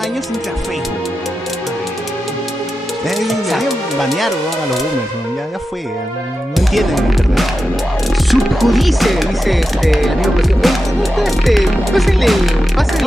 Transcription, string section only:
0.03 1.65 F2 medium
0.03 3.27 F3 medium
0.03 1.65 D#4 medium
0.03 3.27 G#4 medium
1.67 3.28 A#2 medium
1.67 3.28 C#4 medium
3.30 4.92 D#2 medium
3.30 4.92 D#3 medium
3.30 4.92 A#3 medium
3.30 4.92 G4 medium
6.56 13.04 F3 medium
6.56 13.04 C4 medium
6.56 13.04 G4 medium
6.56 9.82 G#4 medium
9.83 13.04 A#4 medium

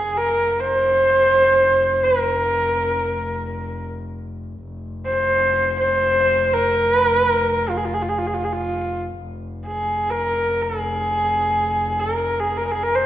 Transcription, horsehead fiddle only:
0.00 0.19 G#4 medium
0.17 0.61 A#4 medium
0.60 2.05 C5 medium
2.03 3.85 A#4 medium
5.06 5.75 C5 medium
5.80 6.54 C5 medium
6.53 7.71 A#4 medium
7.69 7.78 F4 medium
7.77 7.86 G#4 soft
7.85 7.95 F4 medium
7.94 8.03 G#4 medium
8.02 8.10 F4 soft
8.08 8.19 G#4 soft
8.18 8.28 F4 medium
8.27 8.35 G#4 medium
8.34 8.45 F4 medium
8.44 8.53 G#4 soft
8.52 8.99 F4 medium
9.66 10.11 G#4 medium
10.10 10.63 A#4 medium
10.62 12.01 G#4 medium
11.99 12.41 A#4 medium
12.39 12.58 G#4 medium
12.57 12.66 A#4 medium
12.66 12.72 A#4 medium
12.71 12.84 G#4 medium
12.83 12.96 A#4 medium
12.95 13.06 C5 medium

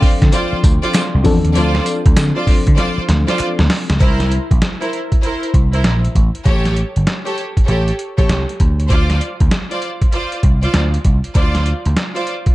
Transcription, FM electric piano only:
0.00 1.20 F3 medium
0.00 1.21 C4 medium
0.00 1.21 D4 medium
0.00 1.22 A4 medium
0.00 4.03 G5 medium
1.24 3.65 F3 medium
1.24 3.65 C4 medium
1.24 3.66 D4 medium
1.24 3.66 A4 medium

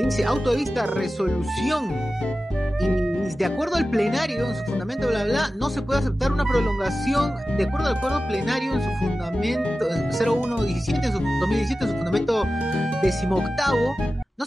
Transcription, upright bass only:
0.03 0.53 G#1 medium
0.65 1.15 D#2 medium
1.27 1.77 D2 medium
1.89 2.39 A1 medium
2.50 3.00 G1 medium
3.12 3.62 D2 medium
3.74 4.24 D#2 medium
4.36 4.86 A#1 medium
4.98 5.48 G#1 medium
5.60 5.87 A#1 medium
5.93 6.19 G#1 medium
6.22 6.72 G1 medium
6.85 7.11 G#1 medium
7.16 7.43 B1 medium
7.47 7.97 C2 medium
8.09 8.59 D#2 medium
8.71 9.21 G#1 medium
9.34 9.83 D#2 medium
9.96 10.45 F#1 medium
10.57 10.84 A#1 medium
10.88 11.14 B1 medium
11.19 11.69 C#2 medium
11.81 12.30 G#1 medium
12.42 12.92 D#2 medium
13.04 13.54 A#1 medium
13.66 13.91 G#1 medium
13.98 14.23 F#1 medium

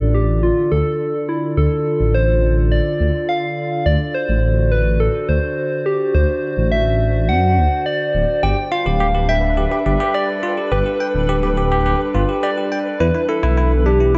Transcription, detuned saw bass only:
0.00 0.51 A1 medium
0.72 0.82 D2 loud
1.57 1.68 D2 loud
2.00 2.80 A1 medium
3.00 3.11 D2 loud
3.86 3.96 D2 medium
4.29 5.09 A1 medium
5.29 5.39 D2 medium
6.14 6.25 D2 loud
6.57 7.30 A1 medium
7.29 7.59 F#2 medium
7.57 7.68 D2 medium
8.14 8.25 D1 medium
8.43 8.54 G1 loud
8.86 9.66 D1 medium
9.86 9.96 G1 medium
10.72 10.82 G1 loud
11.15 11.94 D1 medium
12.14 12.25 G1 loud
13.00 13.11 E2 loud
13.43 14.18 B1 medium

